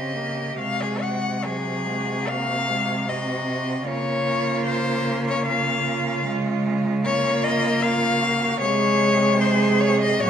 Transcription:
Already playing: C#3 C4 G4 D#5
0.16 A#3
0.57 C3 G#3 F#4 F5
0.82 G#4
1.02 F#5
1.41 F#3 F#4 G#4
1.85 G#3
2.28 A#3 F5
2.69 G#3
3.08 C4 F#4 D#5
3.83 C#3 A#3 F4 C#5
4.66 C5
5.28 C#5
5.45 F4 F5
6.25 G#3
7.02 A#3 F4 C#5
7.44 D#5
7.82 F4 F5
8.19 F#4
8.59 C3 G#3 G#4 C#5
9.38 G#4 C5
9.81 C#5
10.02 D#5
10.20 A#2 F#3 F#4 C#5

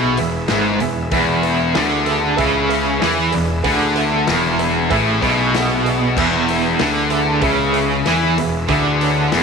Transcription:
Already playing: B1 B2 B3 E4 G#4 B4 E5
0.17 E1 E2 G#4 B4 E5, open hi-hat
0.48 G#1 G#2 G#4 B4 E5, snare, open hi-hat
0.80 E1 E2 G#4 B4 E5, open hi-hat
1.11 E1 E2 B3 E4 G#4 B4 E5, kick, open hi-hat
1.42 G#4 B4 F#5, open hi-hat
1.74 D2 D3 G#4 B4 E5, snare, open hi-hat
2.06 G#4 B4 E5, open hi-hat
2.37 C#2 C#3 G#4 B4 E5, kick, open hi-hat
2.69 G#4 B4 E5, open hi-hat
3.00 E2 E3 G#4 B4 E5, snare, open hi-hat
3.31 E1 E2 G#4 B4 D5, open hi-hat
3.63 D2 D3 B3 E4 G#4 B4 E5 F#5, kick, open hi-hat
3.95 G#4 B4 E5, open hi-hat
4.27 E1 E2 G#4 B4 E5, snare, open hi-hat
4.59 G#4 B4 E5, open hi-hat
4.90 A1 A2 G#4 B4 E5, kick, open hi-hat
5.22 B1 B2 G#4 B4 E5 B5, kick, open hi-hat
5.38 G#5
5.54 G#4 B4 E5 F#5, snare, open hi-hat
5.70 E5
5.85 G#4 B4 D5 E5, open hi-hat
6.16 E1 E2 B3 E4 G#4 B4 E5, kick, crash
6.48 G#4 B4 E5, open hi-hat
6.79 D2 D3 G#4 B4 E5, snare, open hi-hat
7.10 G#4 B4 E5, open hi-hat
7.41 C#2 C#3 G#4 B4 E5, kick, open hi-hat
7.72 G#4 B4 E5, open hi-hat
8.05 E2 E3 G#4 B4 E5, snare, open hi-hat
8.37 E1 E2 G#4 B4 E5, open hi-hat
8.68 D2 D3 E4 G#4 B4 E5, kick, open hi-hat
9.01 G#4 B4 C#5, open hi-hat
9.31 E1 E2 G#4 B4 E5, snare, open hi-hat

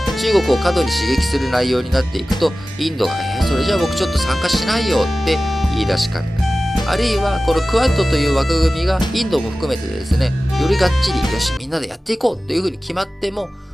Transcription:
Already playing: A#3 E4 C5 D5
0.06 D2, snare, ride
0.12 A4
0.43 ride
0.49 G4
0.81 ride
0.86 A#4
1.18 E2, kick, ride
1.55 ride
1.92 kick, ride
2.29 G2, snare, ride
2.67 ride
3.04 G5, ride
3.39 E2 A#3 E4 D5, kick, ride
3.44 E5
3.78 D5, ride
4.15 C5, kick, ride
4.53 D2 A4, snare, ride
4.90 ride
4.95 G4
5.27 ride
5.32 G4
5.64 A1, kick, ride
6.02 ride
6.38 G5, kick, ride
6.75 A#1, snare, ride
6.81 D5
7.13 ride
7.19 G5
7.50 ride
7.56 E5
7.87 C2 E4 A#4 D5, kick, ride
8.25 ride
8.62 kick, ride
8.99 D2, snare, ride
9.37 ride
9.75 ride
10.11 C2, kick, ride
10.49 G4, ride
10.72 A#4
10.86 kick, ride
10.90 C5
11.09 G4
11.22 A#1, snare, ride
11.27 A#4
11.45 C5

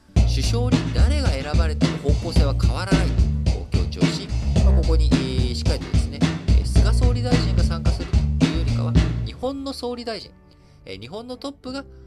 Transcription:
0.16 A#1, kick, closed hi-hat
0.43 A1, closed hi-hat
0.71 A#1, snare, closed hi-hat
0.86 snare
0.98 D2, kick, closed hi-hat
1.25 kick, closed hi-hat
1.40 muted upright bass stroke, snare
1.54 D2, kick, closed hi-hat
1.81 snare, closed hi-hat
2.08 A#1, kick, open hi-hat
2.22 B1
2.36 A#1, kick, closed hi-hat
2.62 A1, kick, closed hi-hat
2.91 A#1, snare, closed hi-hat
3.06 snare
3.18 D2, kick, closed hi-hat
3.46 kick, closed hi-hat
3.61 muted upright bass stroke
3.74 D2, kick, closed hi-hat
4.01 snare, closed hi-hat
4.29 A#1, open hi-hat
4.42 C#2
4.56 C2, kick, closed hi-hat
4.83 A#1, closed hi-hat
5.11 C2, snare, closed hi-hat
5.38 D#2, kick, closed hi-hat
5.66 kick, closed hi-hat
5.80 muted upright bass stroke, snare
5.94 D#2, kick, closed hi-hat
6.21 snare, closed hi-hat
6.48 C2, kick, closed hi-hat
6.62 B1
6.76 A#1, kick, closed hi-hat
7.02 A1, kick, closed hi-hat
7.30 A#1, snare, closed hi-hat
7.58 D2, kick, closed hi-hat
7.86 kick, closed hi-hat
7.99 muted upright bass stroke, snare
8.13 D2, kick, closed hi-hat
8.41 snare, closed hi-hat
8.54 A#1
8.68 A#2, closed hi-hat
8.95 A#1, kick, snare

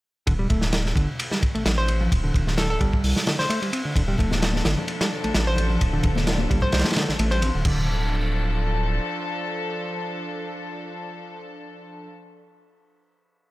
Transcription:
0.27 D1 D3, kick, ride
0.39 G3
0.50 D1 A3, kick, ride
0.61 snare
0.73 snare, ride
0.86 snare
0.96 G1 D3, kick, ride
1.19 ride
1.31 G3, snare
1.43 kick, ride
1.55 A1 A3, ride
1.65 A1 G3, snare, ride
1.78 C5
1.88 ride
2.01 F3
2.12 D1, kick, ride
2.24 D3
2.34 D1, kick, ride
2.47 snare
2.58 A4, snare, ride
2.70 A4
2.81 G1 G3, kick, ride
2.93 kick
3.04 C2, open hi-hat
3.16 snare
3.27 D3, snare, ride
3.39 D3 C5, snare
3.50 A3, ride
3.62 G3, ride
3.73 C4, ride
3.85 D3
3.95 D1 D3 F3 D4 A4, kick, ride
4.08 G3
4.18 D1 A3, kick, ride, low conga
4.31 snare, high conga
4.42 snare, ride
4.53 snare, high conga
4.65 G1 D3, snare, ride
4.77 low conga
4.88 ride
5.01 G3, snare, ride
5.24 A1 A3, ride
5.35 A1 G3, snare, ride
5.47 C5
5.56 ride, low conga
5.70 F3
5.81 D1, kick, ride
5.93 D3
6.03 D1, kick, ride, low conga
6.16 snare, high conga
6.27 snare, ride
6.38 high conga
6.50 G1 G3, kick, ride
6.61 C5, kick, low conga
6.72 C2 C5, snare, ride
6.79 snare, ride
6.84 snare, ride, high conga
6.91 snare, ride
6.96 D3, snare, ride
7.08 A1 D3, snare
7.19 A1 A3, ride
7.31 G3 C5, ride
7.42 C4, ride, low conga
7.55 D1 D3
7.65 D1 D3 F3 D4 A4, kick, crash

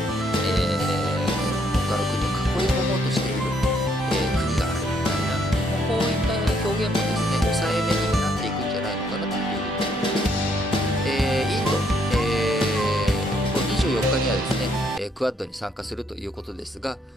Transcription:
Already playing: A2 E3 A3 C4 E4 A4 C5 E5 C6
0.00 A4
0.08 A2 A3 C4 E4 A4 D5
0.23 E5
0.32 F#1 E3 A3 C4 E4, snare, open hi-hat
0.56 G1 G2 G3 B3 D4 G4 B4 D5 B5, kick
0.78 G1 G2 D3 G3 B3 D4 G4, open hi-hat
1.03 G1 B3 D4 G4
1.07 G3
1.17 B4
1.26 B1 G3 B3 D4 G4, snare, open hi-hat
1.40 D5
1.51 G3 B3 D4 G4 D5
1.74 G1 G2 D3 G3 B3 D4 G4, kick, open hi-hat
1.96 G3 B3 D4 G4
2.21 B1 G3 B3 D4 G4, kick
2.44 B3 D4 G4, kick
2.49 G3
2.58 snare
2.68 C2 C3 E3 G3 C4 G4 C5 E5 C6, kick, open hi-hat, crash
2.91 C2 G3 C4 G4
3.14 C2 E3 G3 C4 G4, snare, open hi-hat
3.38 E3 C4 G4 C6
3.42 G3
3.53 B5
3.62 C2 C3 E3 G3 C4 G4 C6, kick, open hi-hat
3.76 B5
3.87 C3 G3 C4 G4 A5
4.01 G5
4.10 C2 E3 G3 C4 G4 A5, snare, open hi-hat
4.24 G5
4.34 D#2 E3 G3 C4 G4, kick
4.38 E5
4.49 D5
4.57 E1 E2 B2 E3 G3 D4 G4 D5 B5, kick, open hi-hat
4.61 E4 E5
4.75 D5
4.82 E1 G3 D4 E4 B4
4.86 E3
5.05 G1 E3 G3 D4 E5, snare, open hi-hat
5.09 D4 E4
5.29 E3 G3 D4 E4
5.33 E3
5.52 E1 E2 B2 E3 G3 D4, kick, open hi-hat
5.56 E4
5.76 E3 G3 D4 E4
5.99 E1 E3 G3 D4 E4, snare, open hi-hat
6.23 E3 G3 D4 E4, kick
6.45 A1 A2 E3 A3 E4 A4 C5 C6, kick, open hi-hat
6.49 C4
6.70 A1 A3 C4 E4
6.94 A1 E3 A3 C4 E4 G5, snare, open hi-hat
7.17 E3 A3 C4 E4 D5
7.40 A1 A2 E3 A3 C4 E4 G5, kick, open hi-hat
7.64 A2 A3 C4 E4 E5
7.87 A1 E3 A3 C4 E4, snare, open hi-hat
8.12 G1 G2 B3 D4 G4 B4 D5 B5, kick
8.16 G3
8.36 G2 D3 G3 B3 D4 G4
8.61 G3 B3 D4 G4
8.84 G3 B3 D4 G4
9.07 G3 B3 D4 G4
9.31 G2 D3 G3 B3 D4 G4
9.54 G3 B3 D4 G4
9.78 G3 B3 D4 G4, snare
10.01 B3 D4 G4, snare
10.05 G3
10.15 snare
10.23 G1 G2 D3 G3 B3 D4 G4 B4 D5 B5, kick, crash
10.46 G3 B3 D4 G4
10.71 G1 G3 B3 D4 G4, snare, open hi-hat
10.96 B3 D4 G4 A5
11.00 G3
11.19 G1 G2 D3 G3 B3 D4 G4 G5, kick, open hi-hat
11.42 G1 G3 B3 D4 G4
11.56 snare
11.65 G1 G3 B3 D4 G4 D5, snare, open hi-hat
11.88 G1 G3 B3 D4 G4, kick
12.11 G1 G2 D3 G3 B3 D4 G4, kick, open hi-hat
12.16 D5
12.35 G3 B3 D4 G4
12.59 G1 G3 B3 D4 G4, snare, open hi-hat
12.80 G1 D4 G4 C5
12.84 G3 B3
13.07 G1 G2 D3 G3 B3 D4 G4, kick, open hi-hat
13.30 C2 G3 B3 D4 G4
13.44 snare
13.55 B1 G3 B3 D4 G4, snare, open hi-hat
13.78 C2 C3 E3 G3 C4 E4 G4 C5 E5 C6, kick
14.01 C2 C3 E3 G3 C4 E4 G4, crash
14.26 G3 E4 G4
14.30 C4
14.49 C2 E3 G3 C4 E4 G4, snare, open hi-hat
14.73 G3 C4 E4 G4 A5

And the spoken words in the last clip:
えー、他の国を囲い込もうとしている。えー、国があるみたいな、まあ、こういった表現もですね、抑えめになっていくんじゃないのかなというふうに思います。えー、インド、えー、この24日にはですね、えー、クワッドに参加するということですが、